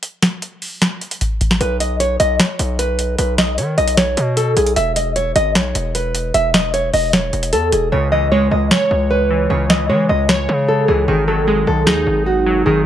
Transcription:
0.03 closed hi-hat medium
0.22 snare loud
0.22 closed hi-hat medium
0.42 closed hi-hat medium
0.62 open hi-hat medium
0.82 snare loud
0.82 closed hi-hat medium
1.01 closed hi-hat soft
1.11 closed hi-hat medium
1.21 kick medium
1.21 closed hi-hat medium
1.41 kick medium
1.41 closed hi-hat medium
1.51 snare medium
1.61 2.17 B1 loud
1.61 1.76 B4 medium
1.61 closed hi-hat medium
1.80 1.96 D#5 medium
1.80 closed hi-hat medium
2.00 2.15 C#5 medium
2.00 closed hi-hat medium
2.20 2.39 B1 loud
2.20 2.35 D#5 medium
2.20 closed hi-hat medium
2.40 2.77 C#5 medium
2.40 snare loud
2.40 closed hi-hat medium
2.59 3.16 B1 loud
2.59 closed hi-hat medium
2.79 3.16 B4 medium
2.79 closed hi-hat medium
2.99 closed hi-hat medium
3.18 3.60 B1 loud
3.18 3.34 B4 medium
3.18 closed hi-hat medium
3.38 3.54 D#5 medium
3.38 snare loud
3.38 closed hi-hat medium
3.58 3.77 D#3 loud
3.58 3.73 C#5 medium
3.58 closed hi-hat medium
3.78 4.16 B1 loud
3.78 3.93 D#5 medium
3.78 closed hi-hat soft
3.88 closed hi-hat medium
3.97 4.35 C#5 medium
3.97 snare loud
3.97 closed hi-hat medium
4.17 4.55 B2 loud
4.17 closed hi-hat medium
4.37 4.52 A4 medium
4.37 closed hi-hat medium
4.57 4.76 B1 loud
4.57 4.72 G#4 medium
4.57 closed hi-hat medium
4.67 closed hi-hat soft
4.76 5.33 E1 loud
4.76 4.92 E5 medium
4.76 closed hi-hat medium
4.96 5.11 D#5 medium
4.96 closed hi-hat medium
5.16 5.31 C#5 medium
5.16 closed hi-hat medium
5.36 5.57 G#1 loud
5.36 5.51 D#5 medium
5.36 closed hi-hat medium
5.55 5.74 B1 loud
5.55 5.92 C#5 medium
5.55 snare loud
5.55 closed hi-hat medium
5.75 6.32 E1 loud
5.75 closed hi-hat medium
5.95 6.32 B4 medium
5.95 closed hi-hat medium
6.15 closed hi-hat medium
6.34 6.91 E1 loud
6.34 6.50 E5 medium
6.34 closed hi-hat medium
6.54 6.69 D#5 medium
6.54 snare loud
6.54 closed hi-hat medium
6.74 6.89 C#5 medium
6.74 closed hi-hat medium
6.93 7.31 E1 loud
6.93 7.09 D#5 medium
6.93 open hi-hat medium
7.13 7.50 C#5 medium
7.13 snare loud
7.13 closed hi-hat medium
7.33 7.54 E1 loud
7.33 closed hi-hat medium
7.43 closed hi-hat medium
7.53 7.71 E2 loud
7.53 7.68 A4 medium
7.53 closed hi-hat medium
7.72 7.91 E1 loud
7.72 7.88 G#4 medium
7.72 closed hi-hat medium
7.92 8.49 C#2 loud
7.92 8.91 C#3 medium
7.92 8.08 C#5 medium
8.12 9.11 E3 medium
8.12 8.27 D#5 medium
8.32 9.30 G#3 medium
8.32 8.47 C#5 medium
8.51 8.70 C#2 loud
8.51 8.67 D#5 medium
8.71 9.08 C#5 medium
8.71 9.70 C#5 medium
8.71 snare loud
8.91 9.48 C#2 loud
9.11 9.48 B4 medium
9.30 9.68 E3 medium
9.50 9.91 C#2 loud
9.50 10.49 C#3 medium
9.50 9.65 C#5 medium
9.70 10.68 E3 medium
9.70 9.85 D#5 medium
9.70 snare loud
9.89 10.08 E3 loud
9.89 10.88 G#3 medium
9.89 10.05 C#5 medium
10.09 10.47 C#2 loud
10.09 10.25 D#5 medium
10.29 10.66 C#5 medium
10.29 11.08 C#5 loud
10.29 snare loud
10.49 10.87 C#3 loud
10.68 10.84 A4 medium
10.88 11.07 C#2 loud
10.88 11.08 E3 medium
10.88 11.04 G#4 medium
11.08 11.65 G#1 loud
11.08 12.07 D#3 loud
11.08 11.23 G#4 medium
11.28 12.26 F#3 medium
11.28 11.43 A4 medium
11.47 12.46 G#3 medium
11.47 11.63 G#4 medium
11.67 11.88 B1 loud
11.67 11.83 A4 medium
11.87 12.06 D#2 loud
11.87 12.85 D#4 loud
11.87 12.24 G#4 medium
11.87 snare loud
12.07 12.64 G#1 loud
12.26 12.63 F#4 medium
12.46 12.84 F#3 medium
12.66 12.85 G#1 loud
12.66 12.85 D#3 loud
12.66 12.81 G#4 medium

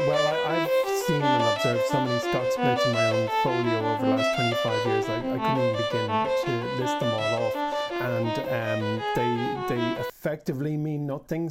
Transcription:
0.00 0.16 C5 medium
0.16 0.33 D5 medium
0.33 0.50 B4 medium
0.50 0.68 E4 medium
0.68 0.85 C5 medium
0.86 1.04 G4 medium
1.03 1.22 B4 medium
1.23 1.40 D4 medium
1.42 1.59 D5 medium
1.58 1.75 E5 medium
1.75 1.92 C5 medium
1.91 2.08 D4 medium
2.07 2.25 D5 medium
2.25 2.43 F4 medium
2.42 2.60 C5 medium
2.59 2.77 B3 medium
2.78 2.96 D5 medium
2.96 3.13 E5 medium
3.14 3.31 C5 medium
3.30 3.48 A4 medium
3.49 3.66 F4 medium
3.66 3.83 E4 medium
3.83 4.00 D4 medium
4.00 4.18 C4 medium
4.19 4.36 E5 medium
4.37 4.53 F5 medium
4.54 4.71 D5 medium
4.71 4.88 B4 medium
4.88 5.05 G4 medium
5.05 5.22 E4 medium
5.23 5.40 C4 soft
5.40 5.57 A3 medium
5.58 5.75 C5 medium
5.76 5.93 D5 medium
5.93 6.10 B4 medium
6.10 6.27 A3 medium
6.27 6.45 C5 medium
6.46 6.64 F4 soft
6.64 6.82 B4 medium
6.83 7.01 D4 medium
7.03 7.20 D5 medium
7.21 7.38 E5 medium
7.40 7.56 C5 medium
7.57 7.73 D4 medium
7.74 7.91 D5 soft
7.92 8.09 F4 soft
8.09 8.26 C5 soft
8.26 8.44 D#4 medium
8.47 8.63 C5 soft
8.64 8.82 D#5 soft
8.83 9.00 B4 soft
8.99 9.18 G#4 soft
9.18 9.37 A4 soft
9.38 9.57 G#4 soft
9.58 9.77 F#4 soft
9.78 9.97 E4 medium
9.99 10.10 B4 soft

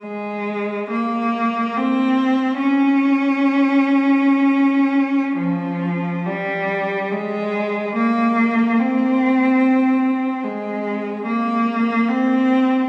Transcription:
0.01 0.87 G#3 soft
0.91 1.76 A#3 soft
1.76 2.59 C4 medium
2.58 5.32 C#4 medium
5.36 6.23 F3 medium
6.26 7.11 G3 medium
7.11 7.96 G#3 medium
7.95 8.79 A#3 medium
8.80 10.45 C4 medium
10.44 11.28 G#3 medium
11.26 12.07 A#3 medium
12.09 12.88 C4 medium

